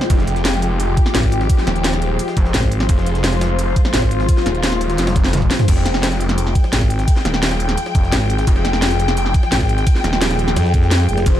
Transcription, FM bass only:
1.15 1.48 G#1 loud
2.54 2.88 G#1 loud
3.94 4.27 G#1 loud
6.73 7.06 G#1 loud
8.12 8.46 G#1 loud
9.52 9.85 G#1 loud
10.57 11.07 F2 loud
11.09 11.25 F1 loud

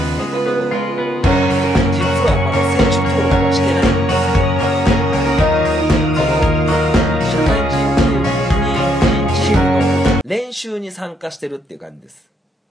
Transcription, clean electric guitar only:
0.00 1.24 C#3 medium
0.00 0.18 G#3 medium
0.00 0.45 B3 medium
0.00 0.70 F4 medium
0.20 1.29 G#3 medium
0.46 0.97 B3 medium
0.71 1.29 F4 medium
0.98 1.29 B3 medium
1.24 3.30 F#2 medium
1.50 2.26 C#4 medium
1.75 2.53 A#3 medium
2.01 4.08 F#4 medium
2.27 2.78 C#4 medium
2.53 3.04 A#3 medium
2.79 3.56 C#4 medium
3.05 3.83 A#3 medium
3.31 5.39 F#2 medium
3.57 4.33 C#4 medium
3.83 4.60 A#3 medium
4.09 6.19 F#4 medium
4.34 4.85 C#4 medium
4.60 5.12 A#3 medium
4.87 5.44 C#4 medium
5.12 5.64 A#3 medium
5.38 7.46 D#3 medium
5.64 6.41 A#3 medium
5.90 6.67 F#3 medium
6.16 8.24 F4 medium
6.42 6.93 A#3 medium
6.68 7.19 F#3 medium
6.94 7.51 A#3 medium
7.20 7.52 F#3 medium
7.46 9.54 C#3 medium
7.73 8.49 G#3 medium
7.98 8.75 F3 medium
8.24 10.21 C#4 medium
8.50 9.01 G#3 medium
8.76 9.27 F3 medium
9.02 9.59 G#3 medium
9.28 9.60 F3 medium
9.54 10.21 F#2 medium
9.80 10.21 A#3 medium
10.06 10.21 F#3 medium

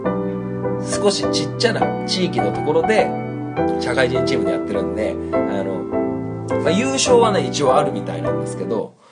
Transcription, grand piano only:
0.04 1.76 B1 medium
0.04 1.76 B2 medium
0.04 0.51 G3 medium
0.04 0.52 D4 medium
0.04 0.52 B4 medium
0.04 0.91 D5 medium
0.63 1.00 G3 medium
0.63 1.01 D4 medium
0.63 1.01 B4 medium
0.92 1.19 D5 medium
1.22 1.80 G3 medium
1.22 1.80 D4 medium
1.22 1.80 B4 medium
1.22 1.82 D5 medium
1.81 3.52 B1 medium
1.81 3.52 B2 medium
1.81 2.27 A3 medium
1.81 2.27 D4 medium
1.81 2.27 B4 medium
1.81 2.39 D5 medium
1.81 2.37 F#5 loud
2.38 2.76 A3 medium
2.38 2.76 D4 medium
2.38 2.77 D5 medium
2.38 2.53 F#5 medium
2.54 2.84 G5 medium
2.84 2.97 F#5 medium
2.98 3.56 A3 medium
2.98 3.56 D4 medium
2.98 3.57 B4 medium
2.98 3.58 F#5 medium
3.57 5.29 E2 medium
3.57 5.30 E3 medium
3.57 4.03 G3 medium
3.57 4.04 E4 medium
3.57 4.04 B4 medium
3.57 4.17 G5 medium
4.15 4.52 G3 medium
4.15 4.52 E4 medium
4.15 4.53 G4 medium
4.15 4.44 E5 medium
4.45 4.75 E5 medium
4.74 5.32 G3 medium
4.74 5.33 E4 soft
4.74 5.33 B4 medium
4.74 5.35 D5 medium
5.33 7.06 A1 medium
5.33 7.06 A2 medium
5.33 5.80 G3 medium
5.33 5.81 C4 medium
5.33 5.81 A4 medium
5.33 6.18 C5 medium
5.33 5.88 E5 medium
5.92 6.29 G3 medium
5.92 6.29 C4 medium
5.92 6.30 A4 medium
5.92 6.53 E5 medium
6.50 7.07 G3 medium
6.50 7.09 C4 medium
6.50 7.09 A4 medium
6.50 6.64 C5 medium
6.65 7.06 E5 medium
7.06 8.79 B1 medium
7.06 8.79 B2 medium
7.06 7.56 G3 medium
7.06 7.67 B4 medium
7.06 7.22 D5 medium
7.10 7.56 D4 medium
7.23 7.68 F#5 medium
7.66 8.05 G3 medium
7.66 8.05 D4 medium
7.66 8.05 B4 medium
7.66 8.27 G5 medium
8.25 8.79 G3 medium
8.25 8.79 D4 medium
8.25 8.79 B4 medium
8.25 8.79 D5 medium

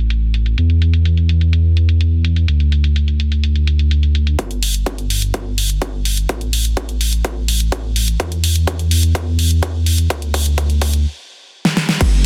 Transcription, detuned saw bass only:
0.00 0.56 A1 medium
0.58 2.46 E2 medium
2.48 4.36 D2 medium
4.39 6.27 G1 medium
6.29 8.17 A1 medium
8.20 10.08 E2 medium
10.10 11.06 D2 medium
12.01 12.26 G1 medium

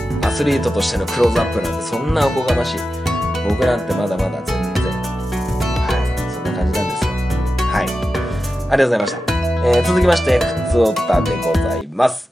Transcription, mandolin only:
0.23 1.07 A4 medium
1.08 1.36 A4 medium
1.36 2.17 B4 medium
2.22 2.48 A4 medium
2.48 3.06 B4 loud
3.07 3.34 C#5 loud
3.35 4.15 B4 medium
4.48 4.76 G#4 medium
4.76 5.61 A4 medium
5.62 5.90 A4 medium
5.90 6.70 B4 medium
6.75 7.02 A4 medium
7.03 7.58 B4 loud
7.59 7.87 C#5 loud
7.88 8.68 D5 medium
9.28 9.72 B4 loud
9.73 10.12 B4 medium
10.12 10.39 D5 loud
10.41 10.96 E5 loud
10.96 11.25 C#5 loud
11.26 11.81 B4 loud

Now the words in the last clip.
アスリートとしてのクローズアップなんてそんなおこがましい。僕なんてまだまだ全然。はい。そんな感じなんですよ。はい。ありがとうございました。えー続きまして、ふつおたでございます。